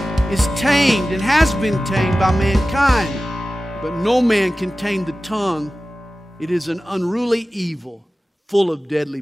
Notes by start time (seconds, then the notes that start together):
Already playing: A1
0.18 kick, ride
0.39 A#1, kick, ride
0.67 C2, ride
0.89 A#1, snare, ride
1.19 ride
1.41 A#1, kick, snare
1.73 high tom
1.97 A1, mid tom
2.13 mid tom
2.29 floor tom
2.42 floor tom
2.55 A#1, kick, snare
2.89 A#1, kick, crash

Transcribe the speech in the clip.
is tamed and has been tamed by mankind, but no man can tame the tongue. It is an unruly evil full of deadly